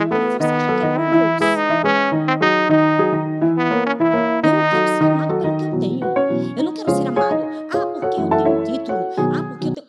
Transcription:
0.11 A3 B3 A4 B4
0.40 D#3 B3 D#4 D#5
0.68 F#3 F#4 A4
0.82 D#3 D#4 D#5
0.97 E4
1.12 E3 E4 E5
1.40 G#3 E4 G#4 B4
1.56 D#4
1.69 E3 E4 E5
1.83 G#3 C#4 G#4 B4
2.12 D#3 D#4 D#5
2.28 C4
2.41 F#3 D#4 F#4 G#4
2.69 D#3 D#4 D#5
2.98 F#3 F#4 G#4
3.12 D#3 D#4 D#5
3.41 E3 E4 E5
3.57 B3
3.70 A#3 A#4 C#5
3.86 C#4
4.00 E3 E4 E5
4.13 A#3 A#4 C#5
4.43 D#3 D#4 D#5
4.72 F#3 F#4 A4
5.00 D#3 D#4 D#5
5.29 F#3 F#4 A4
5.44 D#3 D#4 D#5
5.72 B2 E3 F#3
6.02 F#4 B4 F#5
6.16 C#4 C#5
6.29 B2 E3 F#3
6.58 D#4 D#5
6.87 C#3 F3 G#3 F4 G#4 C#5 F5
7.16 G#4 C#5 F5 G#5
7.31 D#4 D#5
7.73 F4 G#4 C#5 F5
8.02 F#4 A4 C#5 F#5
8.17 F#2 E3 A3
8.31 A4 E5 F#5 A5
8.45 E4 A4 C#5 E5
8.89 F#4 A4 C#5 F#5
9.17 B2 D#3 F#3 G#4 G#5
9.61 B2 D#3 F#3

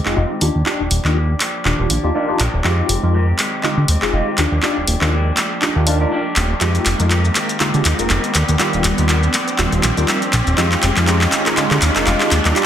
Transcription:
Already playing: riser
0.05 F1 G#3 C4 D#4 F4 G4 G#4, clap
0.16 F1 D#3 G#3 C4 D#4 F4 G4
0.41 D#2 F3 A#3 D4 D#4 F4 G4, open hi-hat
0.55 D#2
0.66 F3 A#3 D4 D#4 F4 G4, clap
0.80 D#1
0.91 D#1, open hi-hat
1.04 D#2 A#3 D4 D#4 F4 G4, clap
1.15 F3 A#3 D4 G4
1.29 A#3 D4 G4
1.40 F3 A#3 D4 G4, clap, open hi-hat
1.65 D#1 D#3 D4 F4 G4, clap
1.79 D#1 A#3 D4 G4
1.90 A#1 F3 A#3 D4 G4, open hi-hat
2.03 D#2 A#3 D4 D#4 F4 G4
2.14 F3 A#3 D4 D#4 F4 G4 A#4
2.28 D4 D#4 F4 G4
2.39 A#1 F3 A#3 D4 G4, clap, open hi-hat
2.54 D#1
2.64 F2 D#3 G#3 C4 D#4 F4 G4, clap
2.89 F1, open hi-hat
3.03 F2 G#3 C4 D#4 F4 G4 A#4
3.14 D#3 G#3 C4 G4
3.27 G#3 C4 G4
3.38 D#3 G#3 C4 G4, clap, open hi-hat
3.63 D3 G#3 D#4 F4 G4, clap
3.77 D3 G#3 C4 G4
3.88 D#2 D#3 G#3 C4 G4, open hi-hat
4.02 F1 G#3 C4 D#4 F4 G4 G#4, clap
4.13 F1 D#3 G#3 C4 D#4 F4 G4
4.37 D#2 F3 A#3 D4 D#4 F4 G4, clap, open hi-hat
4.52 D#2
4.62 F3 A#3 D4 D#4 F4 G4, clap
4.77 D#1
4.87 D#1, open hi-hat
5.01 D#2 A#3 D4 D#4 F4 G4, clap
5.12 F3 A#3 D4 G4
5.37 F3 A#3 D4 G4, clap, open hi-hat
5.61 D4 D#4 F4 G4, clap
5.75 D#2 A#3 D4 G4
5.86 F3 A#3 D4 D#4 F4 G4 A#4, open hi-hat
6.00 A#3 D4 D#4 F4 G4 A#4
6.11 F3 A#3 D4 G4
6.36 D#1 F3 A#3 D4 G4, clap, open hi-hat
6.61 F2 D#3 G#3 C4 D#4 F4 G4, clap, closed hi-hat, shaker
6.75 closed hi-hat, shaker
6.86 F1, clap, open hi-hat, shaker
6.99 F2 G#3 C4 D#4 F4 G4 A#4, closed hi-hat, shaker
7.10 D#3 G#3 C4 G4, clap, closed hi-hat, shaker
7.25 shaker
7.35 D#3 G#3 C4 G4, clap, open hi-hat, shaker
7.49 closed hi-hat, shaker
7.60 D3 G#3 D#4 F4 G4, clap, closed hi-hat, shaker
7.73 D3 G#3 C4 G4, closed hi-hat, shaker
7.84 D#2 D#3 G#3 C4 G4, clap, open hi-hat, shaker
7.98 F1 G#3 C4 D#4 F4 G4 A#4, closed hi-hat, shaker
8.10 F1 D#3 G#3 C4 G4, clap, closed hi-hat, shaker
8.24 closed hi-hat, shaker
8.34 D#2 F3 A#3 D4 G4, clap, open hi-hat, shaker
8.49 D#2, closed hi-hat, shaker
8.59 D#3 F3 G3 A#3 D4 F4 G4, clap, closed hi-hat, shaker
8.73 D#1, closed hi-hat, shaker
8.84 D#1, clap, open hi-hat, shaker
8.97 D#2 G3 A#3 D4 D#4 F4 G4 A#4, closed hi-hat, shaker
9.09 F3 A#3 D4 G4, clap, closed hi-hat, shaker
9.23 shaker
9.33 F3 A#3 D4 G4, clap, open hi-hat, shaker
9.48 closed hi-hat, shaker
9.58 D#1 D#3 G3 F4 G4, clap, closed hi-hat, shaker
9.72 D#1 A#3 D4 G4, closed hi-hat, shaker
9.83 A#1 F3 A#3 D4 G4, clap, open hi-hat, shaker
9.97 D#2 G3 A#3 D4 D#4 F4 G4 A#4, closed hi-hat, shaker
10.08 F3 A#3 D4 G4, clap, closed hi-hat, shaker
10.22 closed hi-hat, shaker
10.32 A#1 F3 A#3 D4 G4, clap, open hi-hat, shaker
10.47 D#1, closed hi-hat, shaker
10.57 F2 D#3 G#3 C4 D#4 F4 G4, clap, closed hi-hat, shaker
10.72 clap, closed hi-hat, shaker
10.83 F1, clap, open hi-hat, shaker
10.96 F2 G#3 C4 D#4 F4 G4 A#4, clap, closed hi-hat, shaker
11.07 D#3 G#3 C4 D#4 F4 G4, clap, closed hi-hat, shaker
11.21 G#3 C4 G4, clap, shaker
11.31 D#3 G#3 C4 G4, clap, open hi-hat, shaker
11.45 G#3 D#4 F4 A#4, clap, closed hi-hat, shaker
11.56 D3 G#3 D#4 F4 G4, clap, closed hi-hat, shaker
11.70 D3 G#3 C4 G4, clap, closed hi-hat, shaker
11.81 D#2 D#3 G#3 C4 G4, clap, open hi-hat, shaker
11.95 F1 G#3 C4 D#4 F4 G4 A#4, clap, closed hi-hat, shaker
12.06 F1 D#3 G#3 C4 D#4 F4 G4, clap, closed hi-hat, shaker
12.21 clap, closed hi-hat, shaker
12.31 D#2 F3 A#3 D4 G4, clap, open hi-hat, shaker
12.45 D#2 G3 D#4 F4 A#4, clap, closed hi-hat, shaker
12.55 F3 G3 A#3 D4 D#4 F4 G4, clap, closed hi-hat, shaker

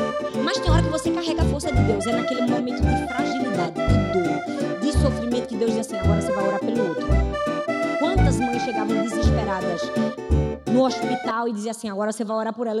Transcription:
Already playing: D5
0.20 C4 F#4 A4 D5
0.34 D3 A3 C4 F#4 A4
0.38 C5
0.56 C4 F#4 A4
0.67 A1 E3 G3 C4 E4 A4
1.05 E3 G3 C4 E4 A4
1.27 C4 E4 A4
1.39 D2 D3 A3 C4 F#4 A4
1.62 C4 F#4 A4 F5
1.75 G1 D3 F3 B3 D4 G4
2.00 E5
2.11 D3 F3 B3 D4 G4
2.33 B3 D4 G4
2.47 D3 F3 B3 D4 G4 D5
2.69 B3 D4 G4 F5
2.81 D2 D3 F3 B3 D4 G4
2.86 G5
3.07 F5
3.18 D3 F3 B3 D4 G4
3.40 B3 D4 G4 D5
3.54 D3 F3 B3 D4 G4 F5
3.75 B3 D4 G4 E5
3.88 G1 D3 F3 B3 D4 G4
4.12 F5
4.24 D3 F3 B3 D4 G4
4.46 B3 D4 G4 F5
4.56 C#5
4.60 D3 F3 B3 D4 G4 D5
4.81 B3 D4 G4
4.95 D2 D3 A3 C4 F#4 A4
5.31 D3 A3 C4 F#4 A4
5.53 C4 F#4 A4
5.67 D3 A3 C4 F#4 A4
5.89 C4 F#4 A4 E5
6.03 E2 E3 B3 D4 G4
6.27 C5
6.39 E3 B3 D4 G4
6.61 B3 D4 G4
6.75 E3 B3 D4 G4 B4
6.97 B3 D4 G4 D5
7.09 B1 E3 B3 D4 G4 E5
7.32 D5
7.46 E3 B3 D4 G4
7.68 B3 D4 G4 E5
7.82 E3 B3 D4 G4
8.04 B3 D4 G4
8.16 A1 E3 G3 C#4 E4 A4 F#5
8.40 G5
8.53 E3 G3 C#4 E4 A4
8.75 C#4 E4 A4
8.88 E3 G3 C#4 E4 A4 E5
9.11 C#4 E4 A4 D5
9.24 D2 D3 A3 C4 F#4 A4
9.61 D3 A3 C4 F#4 A4
9.82 C4 F#4 A4
9.96 D3 A3 C4 F#4 A4
10.17 C4 F#4 A4
10.30 D2 D3 A3 C4 F#4 A4
10.66 D3 A3 C4 F#4 A4
10.88 C4 F#4 A4 F5
11.02 D3 A3 C4 F#4 A4 F#5
11.24 C4 F#4 A4 E5

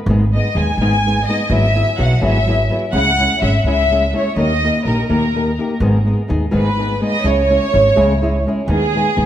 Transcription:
0.06 G#1 G#2 D#3 G#3 B3 D#4
0.10 G#4
0.35 G#3 B3 D#4 G#4 D#5
0.55 D#2 G#3 B3 D#4 G#4 G#5
0.77 G#1 D#3 G#5
0.81 G#2 G#3 B3 D#4 G#4
1.06 G#3 B3 D#4 G#4
1.29 G#3 B3 D#4 G#4 D#5
1.50 G#1 G#2 E3 F#3 B3 E4 G#4 E5
1.75 F#3 B3 E4 G#4
1.98 B1 F#3 B3 E4 G#4 F#5
2.21 G#1 G#2 E3 F#3 B3 E4 G#4 E5
2.47 F#3 B3 E4 G#4
2.70 F#3 B3 E4 G#4
2.93 C#2 C#3 G#3 C#4 E4 G#4 F#5
3.19 G#3 C#4 E4 G#4
3.42 G#1 G#3 C#4 E4 G#4 E5
3.64 C#2 C#3 G#3 C#4 E4 G#4 E5
3.91 G#3 C#4 E4 G#4
4.13 G#3 C#4 E4 G#4
4.17 C#5
4.36 D#2 D#3 A#3 D#4 G4 A#4 D#5
4.63 A#3 D#4 G4 A#4
4.85 A#1 A#3 D#4 G4 A#4
5.09 D#2 D#3 A#3 D#4 G4 A#4
5.35 A#3 D#4 G4 A#4
5.59 A#3 D#4 G4 A#4
5.80 G#1 G#2 D#3 G#3 B3 D#4 G#4
6.05 G#3 B3 D#4 G#4
6.28 D#2 G#3 B3 D#4 G#4
6.51 G#1 G#2 D#3 G#3 B3 D#4 G#4 B4
6.78 G#3 B3 D#4 G#4
7.01 G#3 B3 D#4 G#4
7.06 D#5
7.24 C#2 C#3 G#3 C#4 E4 G#4 C#5
7.49 G#3 C#4 E4 G#4
7.73 G#1 G#3 C#4 E4 G#4
7.96 C#2 C#3 G#3 C#4 E4 G#4
8.22 G#3 C#4 E4 G#4
8.46 G#3 C#4 E4 G#4
8.68 D#2 D#3 G#3 B3 D#4 G#4
8.96 G#3 B3 D#4 G#4
9.16 D#2 G#3 B3 D#4 G#4

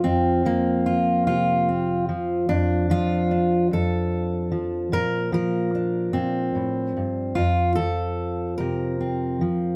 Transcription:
Already playing: F3 F4
0.04 F2 C4
0.45 F3 A#3
0.86 F4
1.27 C3 F4
1.69 C4
2.09 F3
2.49 F2 D4
2.90 F3 F4
3.31 D4
3.71 F2 A4
4.52 F3
4.92 A#2 A#4
5.32 F3 A#4
5.75 D4
6.13 A#2 C4
6.55 A2
6.97 G2
7.35 F2 F4
7.75 F3 A4
8.58 C3 A#4
9.01 C4
9.41 F3

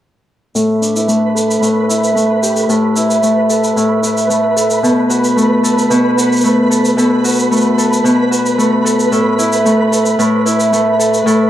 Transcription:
0.54 A2 A4 B4 B5, shaker
0.81 D4, shaker
0.95 E4, shaker
1.08 A3, shaker
1.35 A4, shaker
1.51 shaker
1.62 A2, shaker
1.88 E4, shaker
2.04 shaker
2.15 A3, shaker
2.42 G4, shaker
2.55 A4, shaker
2.69 A2 A4, shaker
2.96 E4, shaker
3.11 shaker
3.23 A3, shaker
3.50 A4, shaker
3.64 shaker
3.76 A2, shaker
4.03 E4, shaker
4.17 shaker
4.29 A3, shaker
4.56 A4, shaker
4.70 shaker
4.83 B2 A4, shaker
5.10 F#4, shaker
5.24 shaker
5.36 A3, shaker
5.63 A4, shaker
5.78 shaker
5.90 B2, shaker
6.17 F#4, shaker
6.32 shaker
6.37 shaker
6.41 A3, shaker
6.45 shaker
6.70 A4, shaker
6.85 shaker
6.97 B2 A4, shaker
7.24 F#4, shaker
7.28 shaker
7.32 shaker
7.35 shaker
7.39 shaker
7.51 A3, shaker
7.57 shaker
7.61 shaker
7.78 A4, shaker
7.93 shaker
8.04 B2, shaker
8.31 F#4, shaker
8.46 shaker
8.58 A3, shaker
8.85 A4, shaker
8.99 shaker
9.12 A2 A4, shaker
9.38 E4, shaker
9.53 shaker
9.65 A3, shaker
9.92 A4, shaker
10.06 shaker
10.19 A2, shaker
10.46 E4, shaker
10.60 shaker
10.72 A3, shaker
10.99 A4, shaker
11.14 shaker
11.26 A2 A4, shaker

